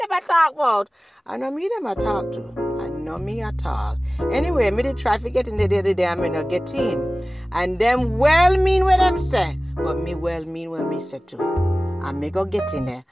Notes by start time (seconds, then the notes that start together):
1.96 A#1 C#4 F4 G#4 C5
2.56 C#4 F4 G#4 A#4
3.16 C2
4.19 D2 D#4 F4 G#4 B4
4.38 C#2
5.57 F#2
6.17 A1 C#4 E4 G#4 A#4
6.77 A#1 C#4 F4 G#4 C5
7.97 C2
8.98 D#4 F4 G#4 A#4
9.16 C#2
9.76 D#4 F4 G#4 B4
10.78 F#3 C#4 E4 G#4 A#4
11.38 F3 D#4 G4 G#4 A#4
11.56 F2
12.59 D#5
12.76 C2